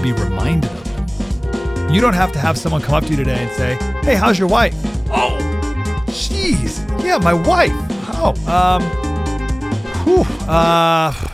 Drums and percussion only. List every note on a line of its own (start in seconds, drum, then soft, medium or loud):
0.07 closed hi-hat soft
0.17 closed hi-hat medium
0.17 closed hi-hat soft
0.39 kick medium
0.39 closed hi-hat medium
0.52 closed hi-hat soft
0.62 snare loud
0.62 closed hi-hat medium
0.62 closed hi-hat soft
0.75 snare soft
0.85 snare soft
0.85 closed hi-hat medium
0.98 kick medium
0.98 closed hi-hat soft
1.08 closed hi-hat soft
1.08 open hi-hat medium
1.20 snare soft
1.20 closed hi-hat soft
1.30 kick medium
1.30 closed hi-hat medium
1.43 kick medium
1.43 closed hi-hat soft
1.53 snare loud
1.53 closed hi-hat medium
1.53 closed hi-hat soft
1.65 kick loud
1.65 closed hi-hat soft
1.76 closed hi-hat medium
1.88 closed hi-hat soft
1.99 closed hi-hat soft
1.99 closed hi-hat medium
2.21 kick medium
2.21 closed hi-hat medium
2.34 closed hi-hat soft
2.44 snare medium
2.44 closed hi-hat medium
2.44 closed hi-hat soft
2.56 snare soft
2.67 snare soft
2.67 closed hi-hat medium
2.79 snare soft
2.79 closed hi-hat soft
2.89 kick loud
2.89 closed hi-hat medium
2.89 closed hi-hat soft
3.02 snare medium
3.02 closed hi-hat soft
3.12 closed hi-hat medium
3.25 kick medium
3.25 closed hi-hat soft
3.35 snare loud
3.35 closed hi-hat soft
3.35 closed hi-hat medium
3.47 closed hi-hat soft
3.58 snare soft
3.58 closed hi-hat medium
3.70 closed hi-hat soft
3.80 closed hi-hat medium
3.80 closed hi-hat soft
4.03 kick medium
4.03 closed hi-hat medium
4.16 closed hi-hat soft
4.26 snare loud
4.26 closed hi-hat soft
4.26 closed hi-hat medium
4.38 snare soft
4.49 snare soft
4.49 closed hi-hat medium
4.60 kick medium
4.60 closed hi-hat soft
4.71 closed hi-hat soft
4.71 open hi-hat medium
4.84 snare medium
4.84 closed hi-hat soft
4.94 kick medium
4.94 closed hi-hat medium
5.06 kick medium
5.06 closed hi-hat soft
5.16 snare loud
5.16 closed hi-hat medium
5.16 closed hi-hat soft
5.29 kick medium
5.29 closed hi-hat soft
5.40 closed hi-hat medium
5.52 closed hi-hat soft
5.62 closed hi-hat soft
5.62 closed hi-hat medium
5.85 closed hi-hat medium
5.97 kick medium
5.97 closed hi-hat soft
6.08 snare loud
6.08 closed hi-hat soft
6.08 closed hi-hat medium
6.30 snare soft
6.30 closed hi-hat medium
6.43 snare soft
6.43 closed hi-hat soft
6.53 kick loud
6.53 closed hi-hat medium
6.53 closed hi-hat soft
6.66 snare soft
6.66 closed hi-hat soft
6.76 closed hi-hat medium
6.89 kick medium
6.89 closed hi-hat soft
6.99 snare loud
6.99 closed hi-hat medium
6.99 closed hi-hat soft
7.11 closed hi-hat soft
7.21 snare soft
7.21 closed hi-hat medium
7.34 closed hi-hat soft
7.44 closed hi-hat medium
7.44 closed hi-hat soft
7.67 kick medium
7.67 closed hi-hat medium
7.80 closed hi-hat soft
7.90 snare loud
7.90 closed hi-hat medium
7.90 closed hi-hat soft
8.02 snare soft
8.13 snare soft
8.13 closed hi-hat medium
8.25 kick medium
8.25 closed hi-hat soft
8.35 closed hi-hat soft
8.35 open hi-hat medium
8.48 snare soft
8.48 closed hi-hat soft
8.58 kick loud
8.58 closed hi-hat medium
8.70 kick medium
8.70 closed hi-hat soft
8.80 snare loud
8.80 closed hi-hat medium
8.80 closed hi-hat soft
8.93 kick medium
8.93 closed hi-hat soft
9.04 closed hi-hat medium
9.16 closed hi-hat soft
9.26 closed hi-hat medium
9.26 closed hi-hat soft
9.39 closed hi-hat soft
9.48 kick medium
9.48 closed hi-hat medium
9.61 closed hi-hat soft
9.71 snare loud
9.71 closed hi-hat medium
9.71 closed hi-hat soft
9.84 snare soft
9.94 snare soft
9.94 closed hi-hat medium
10.06 snare soft
10.06 closed hi-hat soft
10.17 kick loud
10.17 closed hi-hat soft
10.17 closed hi-hat medium
10.29 snare soft
10.29 closed hi-hat soft
10.40 closed hi-hat medium
10.52 kick medium
10.52 closed hi-hat soft
10.62 snare loud
10.62 closed hi-hat medium
10.62 closed hi-hat soft